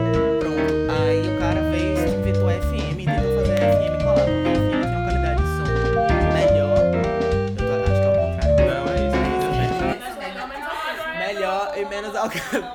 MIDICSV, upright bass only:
0, 0, Header, 1, 3, 480
1, 0, Start_track
1, 0, Tempo, 276116
1, 1685, Time_signature, 4, 2, 24, 8
1, 17261, End_track
2, 0, Start_track
2, 0, Title_t, "Upright bass"
2, 0, Program_c, 0, 32
2, 0, Note_on_c, 0, 34, 76
2, 198, Note_off_c, 0, 34, 0
2, 235, Note_on_c, 0, 38, 68
2, 686, Note_off_c, 0, 38, 0
2, 707, Note_on_c, 0, 39, 72
2, 1424, Note_off_c, 0, 39, 0
2, 1473, Note_on_c, 0, 34, 67
2, 1650, Note_off_c, 0, 34, 0
2, 1661, Note_on_c, 0, 32, 78
2, 2381, Note_off_c, 0, 32, 0
2, 2425, Note_on_c, 0, 31, 62
2, 2613, Note_off_c, 0, 31, 0
2, 2623, Note_on_c, 0, 39, 78
2, 3547, Note_off_c, 0, 39, 0
2, 3588, Note_on_c, 0, 43, 77
2, 4306, Note_off_c, 0, 43, 0
2, 4358, Note_on_c, 0, 41, 59
2, 4547, Note_off_c, 0, 41, 0
2, 4557, Note_on_c, 0, 38, 72
2, 5474, Note_off_c, 0, 38, 0
2, 5517, Note_on_c, 0, 36, 78
2, 5967, Note_off_c, 0, 36, 0
2, 5977, Note_on_c, 0, 43, 91
2, 6457, Note_off_c, 0, 43, 0
2, 6469, Note_on_c, 0, 39, 74
2, 6943, Note_off_c, 0, 39, 0
2, 6954, Note_on_c, 0, 36, 78
2, 7418, Note_off_c, 0, 36, 0
2, 7428, Note_on_c, 0, 29, 79
2, 7902, Note_off_c, 0, 29, 0
2, 7913, Note_on_c, 0, 32, 87
2, 8180, Note_off_c, 0, 32, 0
2, 8393, Note_on_c, 0, 34, 78
2, 8847, Note_off_c, 0, 34, 0
2, 8857, Note_on_c, 0, 36, 80
2, 9335, Note_off_c, 0, 36, 0
2, 9344, Note_on_c, 0, 39, 85
2, 9813, Note_off_c, 0, 39, 0
2, 9823, Note_on_c, 0, 34, 87
2, 10298, Note_off_c, 0, 34, 0
2, 10310, Note_on_c, 0, 38, 78
2, 10781, Note_off_c, 0, 38, 0
2, 10796, Note_on_c, 0, 39, 89
2, 11264, Note_off_c, 0, 39, 0
2, 11276, Note_on_c, 0, 43, 84
2, 11744, Note_off_c, 0, 43, 0
2, 11756, Note_on_c, 0, 41, 93
2, 12224, Note_off_c, 0, 41, 0
2, 12233, Note_on_c, 0, 40, 74
2, 12702, Note_off_c, 0, 40, 0
2, 12721, Note_on_c, 0, 43, 81
2, 13182, Note_off_c, 0, 43, 0
2, 13192, Note_on_c, 0, 45, 75
2, 13662, Note_off_c, 0, 45, 0
2, 13670, Note_on_c, 0, 43, 87
2, 14141, Note_off_c, 0, 43, 0
2, 14149, Note_on_c, 0, 41, 80
2, 14620, Note_off_c, 0, 41, 0
2, 14629, Note_on_c, 0, 38, 86
2, 15090, Note_off_c, 0, 38, 0
2, 15100, Note_on_c, 0, 39, 77
2, 15564, Note_off_c, 0, 39, 0
2, 15574, Note_on_c, 0, 37, 90
2, 16047, Note_off_c, 0, 37, 0
2, 16057, Note_on_c, 0, 38, 79
2, 16331, Note_off_c, 0, 38, 0
2, 16544, Note_on_c, 0, 35, 86
2, 16815, Note_off_c, 0, 35, 0
2, 17036, Note_on_c, 0, 37, 83
2, 17261, Note_off_c, 0, 37, 0
2, 17261, End_track
3, 0, Start_track
3, 0, Title_t, "Muted upright bass strokes"
3, 16356, Note_on_c, 9, 29, 36
3, 16530, Note_off_c, 9, 29, 0
3, 17261, End_track
0, 0, End_of_file